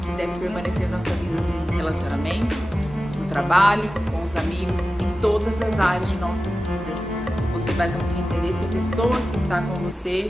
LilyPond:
<<
  \new Staff \with { instrumentName = "Ambient pad" } { \time 4/4 \key d \minor \tempo 4 = 145 r1 | r1 | r1 | <d a f'>1~ |
<d a f'>1~ | <d a f'>1 | }
  \new Staff \with { instrumentName = "Cello" } { \clef bass \time 4/4 \key d \minor f8 f8 a8 a4 g8 f4 | f8 f8 a8 a4 g8 a8 g8 | f8 f8 a8 a4 g8 f4 | f8 f8 a8 a4 g8 a8 g8 |
f8 f8 a8 a4 g8 f4 | f8 f8 a8 a4 g8 a8 g8 | }
  \new Staff \with { instrumentName = "808-style bass" } { \clef bass \time 4/4 \key d \minor d,16 r4 r16 d,16 a,8. f,8 d16 d,16 d,8 | d,8 f,4 d,16 d,8. d4.~ | d4. d,16 d,8. d,8. d,16 c,8 | d,8 d,4 d,16 d8 a,16 d,4 a,16. d,32~ |
d,16 r4 r16 d,16 a,8. f,8 d16 d,16 d,8 | d,8 f,4 d,16 d,8. d4. | }
  \new DrumStaff \with { instrumentName = "Drums" } \drummode { \time 4/4 hh8. hh16 r8 ss16 <hh bd>16 r8 <hc hh bd sn>16 hh16 r16 bd16 hho8 | <hh bd>8. hh16 hh8 ss16 <hh bd>16 <hc sn>8 <hh bd>16 hh16 r8 hh8 | hh8. hh16 r8 ss16 <hh bd>16 r8 <hc hh bd sn>16 hh16 r16 bd16 <hh ss>8 | <hh bd>8. hh16 hh8 ss16 <hh bd>16 <hc sn>8 <hh bd>16 hh16 r8 hh8 |
hh8. hh16 r8 ss16 <hh bd>16 r8 <hc hh bd sn>16 hh16 r16 bd16 hho8 | <hh bd>8. hh16 hh8 ss16 <hh bd>16 <hc sn>8 <hh bd>16 hh16 r8 hh8 | }
>>